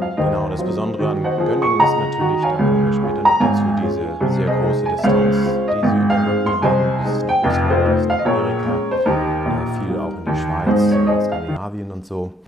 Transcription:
0.02 0.18 F5 medium
0.17 0.52 D#2 soft
0.17 0.53 D#3 medium
0.17 0.96 A#4 soft
0.17 0.95 C5 medium
0.17 0.99 D#5 medium
0.58 0.80 F#3 soft
0.58 0.81 C4 soft
0.58 0.80 F4 soft
0.99 1.31 D#3 medium
0.99 1.33 F#4 medium
1.24 1.62 C5 medium
1.24 1.62 D#5 medium
1.24 1.65 F#5 medium
1.38 1.71 F3 medium
1.38 1.73 G#4 medium
1.62 1.79 C#6 medium
1.79 2.12 C#3 medium
1.79 2.14 F4 medium
1.79 2.41 D#5 medium
1.79 2.41 F#5 medium
1.79 2.45 A#5 medium
2.19 2.52 D#3 medium
2.19 2.53 F#4 medium
2.43 3.22 C#5 medium
2.43 3.21 F5 medium
2.43 3.25 G#5 medium
2.59 2.94 C#2 medium
2.59 2.94 C#3 medium
3.02 3.24 G#3 soft
3.02 3.24 C#4 soft
3.02 3.25 F4 medium
3.25 3.42 A#5 medium
3.40 3.75 G#1 medium
3.40 3.75 G#2 medium
3.40 4.19 C#5 medium
3.40 4.19 F5 medium
3.40 4.22 G#5 medium
3.82 4.04 G#3 medium
3.82 4.04 C#4 medium
3.82 4.05 F4 medium
4.20 4.56 C2 medium
4.20 4.56 C3 medium
4.47 4.62 G#4 medium
4.47 4.85 C5 medium
4.47 4.87 D#5 medium
4.62 4.85 G#3 soft
4.62 4.85 D#4 soft
4.62 4.85 G#4 soft
4.86 4.97 G#5 medium
4.99 5.04 E5 medium
5.04 5.38 C#2 medium
5.04 5.38 C#3 medium
5.04 5.65 C5 medium
5.04 5.65 C#5 medium
5.04 5.68 F5 medium
5.44 5.67 G#3 medium
5.44 5.67 C4 soft
5.44 5.67 F4 soft
5.68 5.84 D#5 medium
5.83 6.18 G#1 medium
5.83 6.18 G#2 medium
6.10 6.50 F5 loud
6.25 6.47 G#3 medium
6.25 6.48 C4 medium
6.25 6.48 D#4 soft
6.46 6.64 C6 loud
6.62 6.98 C2 medium
6.62 6.98 C3 medium
6.62 7.25 C5 medium
6.62 7.25 D#5 medium
6.62 7.28 G#5 medium
7.04 7.27 G#3 medium
7.04 7.27 C4 soft
7.04 7.27 D#4 soft
7.29 7.45 G5 loud
7.43 7.79 F1 medium
7.43 7.79 F2 medium
7.70 8.08 F4 medium
7.70 8.08 A4 medium
7.70 8.10 C5 medium
7.85 8.08 A3 medium
7.85 8.08 C4 medium
7.85 8.09 D#4 medium
8.10 8.21 F5 medium
8.19 8.26 D#5 medium
8.25 8.60 A#1 medium
8.25 8.60 A#2 medium
8.25 8.88 G#4 medium
8.25 8.87 A#4 medium
8.25 8.91 C#5 medium
8.66 8.89 G#3 soft
8.66 8.89 A#3 medium
8.66 8.89 C#4 medium
8.91 9.07 C5 medium
9.06 9.39 D#2 medium
9.06 9.39 D#3 medium
9.06 9.86 D#4 medium
9.06 10.25 G4 medium
9.06 10.28 A#4 medium
9.45 9.79 A#1 medium
9.45 9.79 A#2 medium
9.87 10.10 G3 soft
9.87 10.10 A#3 soft
9.87 10.10 D#4 soft
10.27 10.60 D#2 medium
10.27 10.60 D#3 medium
10.67 11.02 G#2 medium
10.67 10.91 D#4 medium
10.67 10.91 G#4 medium
10.67 10.92 C5 medium
10.91 11.08 C#5 medium
11.06 11.29 G#3 soft
11.06 11.30 C4 soft
11.06 11.30 D#4 soft
11.06 11.31 G#4 medium
11.06 11.31 C5 medium
11.06 11.32 D#5 medium
11.32 11.56 F5 medium
11.48 11.56 D#3 medium

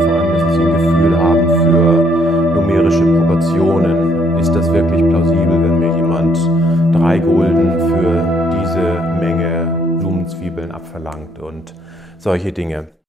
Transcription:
0.00 6.26 E2 medium
0.00 6.25 E3 medium
0.00 6.26 E3 medium
0.00 6.28 B3 medium
0.00 6.29 E4 medium
0.00 6.29 D5 medium
0.00 6.35 D5 medium
6.26 9.45 E2 medium
6.26 9.44 E3 medium
6.26 9.45 E3 medium
6.50 9.68 B3 medium
6.68 9.86 E4 medium
6.89 10.07 E5 medium

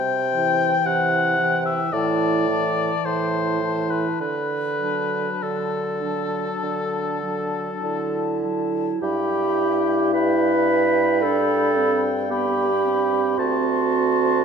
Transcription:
0.00 0.74 C3 medium
0.00 0.87 G5 medium
0.35 1.37 E3 medium
0.35 1.37 E4 medium
0.35 1.38 G5 soft
0.86 1.80 C3 medium
0.86 1.65 F#5 medium
1.39 1.92 E3 soft
1.39 1.92 E4 soft
1.39 1.92 G5 soft
1.66 1.94 E5 medium
1.92 2.92 A2 medium
1.92 2.48 E3 soft
1.92 2.47 E4 soft
1.92 3.07 D5 medium
1.92 2.48 A5 soft
2.48 3.60 E3 soft
2.48 3.60 E4 soft
2.48 3.61 A5 soft
3.05 4.07 A2 medium
3.05 3.92 C5 medium
3.62 4.20 E3 soft
3.62 4.20 E4 soft
3.62 4.20 A5 soft
3.91 4.21 B4 medium
4.20 5.28 D3 soft
4.20 5.45 B4 medium
4.81 6.01 F#3 soft
4.81 6.01 D4 soft
4.81 6.02 A5 soft
5.43 6.50 D3 soft
5.43 8.44 A4 soft
6.03 7.22 F#3 soft
6.03 7.21 D4 soft
6.03 7.22 A5 soft
6.63 7.69 D3 soft
7.23 8.41 F#3 soft
7.23 7.83 D4 soft
7.23 8.41 A5 soft
7.83 8.89 D3 soft
7.83 8.99 E4 soft
8.44 9.02 F#3 soft
8.44 9.02 A5 soft
9.02 13.34 G2 medium
9.02 11.26 E4 medium
9.02 10.11 G4 medium
9.02 10.10 G5 medium
9.02 10.10 B5 medium
10.13 11.24 B4 medium
10.13 12.27 G5 medium
10.13 12.03 B5 medium
11.22 11.78 D4 medium
11.22 12.13 A4 medium
11.77 12.32 C4 medium
12.30 12.68 B3 medium
12.30 13.40 G4 medium
12.30 13.37 G5 medium
12.30 13.40 B5 medium
12.84 14.45 C4 medium
13.38 14.45 D2 medium
13.38 14.45 F#4 medium
13.38 14.45 A5 medium
13.38 14.45 C6 medium

